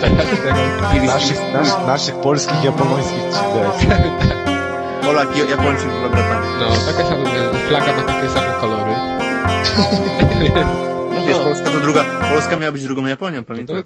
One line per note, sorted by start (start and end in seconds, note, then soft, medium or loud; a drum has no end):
0.00 6.11 F2 medium
0.00 6.11 C3 medium
0.00 0.24 C4 medium
0.00 0.21 F4 soft
0.09 tabla te soft
0.23 0.53 A#3 medium
0.23 tabla ke medium
0.37 tabla te medium
0.51 0.82 A3 medium
0.51 tabla na medium
0.51 tabla ge medium
0.79 1.66 G3 medium
0.79 tabla ge soft
1.08 1.35 F4 soft
1.08 tabla te medium
1.22 tabla te medium
1.35 1.62 F4 soft
1.35 tabla ke medium
1.49 tabla te medium
1.63 2.49 F3 medium
1.63 tabla na medium
2.20 tabla tin medium
2.48 2.77 D#3 medium
2.48 tabla na medium
2.76 2.95 D#3 medium
2.76 tabla te medium
2.90 tabla te medium
2.95 3.34 F3 medium
3.04 3.31 F4 soft
3.04 tabla ke medium
3.18 tabla te soft
3.33 3.62 G3 medium
3.33 tabla na medium
3.60 4.14 F3 medium
3.60 tabla na medium
3.89 4.15 F4 soft
3.89 tabla na medium
3.89 tabla ge medium
4.18 4.44 F4 soft
4.18 tabla ge soft
4.45 5.02 C#4 medium
4.45 tabla tin medium
4.45 tabla ge medium
4.73 tabla na medium
5.01 5.59 C4 medium
5.01 tabla te medium
5.16 tabla te soft
5.30 5.56 F4 soft
5.30 tabla ke medium
5.44 tabla te soft
5.58 6.15 A3 medium
5.58 tabla na medium
5.58 tabla ge medium
5.86 6.12 F4 soft
5.86 tabla ge soft
6.12 12.58 F2 medium
6.12 12.58 C3 medium
6.12 6.35 A3 medium
6.12 tabla na medium
6.12 tabla ge medium
6.35 6.94 A#3 medium
6.42 6.67 F4 soft
6.69 6.95 F4 soft
6.69 tabla tin medium
6.69 tabla ge medium
6.97 7.22 F4 soft
6.97 tabla na medium
7.11 tabla ke medium
7.25 7.52 C4 medium
7.25 tabla te medium
7.38 tabla te soft
7.52 7.79 A#3 medium
7.52 tabla ke medium
7.67 tabla te medium
7.80 8.07 A3 medium
7.80 tabla na medium
8.07 8.34 C4 medium
8.07 tabla na medium
8.35 9.19 C4 loud
8.35 tabla na medium
8.35 tabla ge medium
8.90 9.16 F4 soft
8.90 tabla te medium
9.04 tabla te medium
9.18 9.47 A#3 medium
9.18 tabla ke medium
9.32 tabla te medium
9.45 9.72 A3 medium
9.45 tabla na medium
9.45 tabla ge medium
9.73 10.57 G3 medium
9.73 tabla ge soft
10.00 10.27 F4 soft
10.00 tabla te medium
10.14 tabla te medium
10.28 10.54 F4 soft
10.28 tabla ke medium
10.41 tabla te medium
10.55 11.36 F3 medium
10.55 tabla na medium
10.83 tabla na medium
11.10 11.37 F4 soft
11.10 tabla tin medium
11.38 11.64 F4 soft
11.38 tabla na soft
11.66 11.92 C#4 medium
11.66 tabla te medium
11.94 12.22 C4 medium
11.94 tabla te medium
12.21 12.47 A#3 medium
12.21 tabla na medium
12.21 tabla ge medium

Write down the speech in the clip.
Teraz, teraz Naszych, nasz, naszych polskich, japońskich 3DS. Polak, Ja- Japończyk, dwa bratanki. no, takie same, flaga ma takie same kolory. No wiesz, No. Polska to druga, Polska miała być drugą Japonią, No, pamiętam?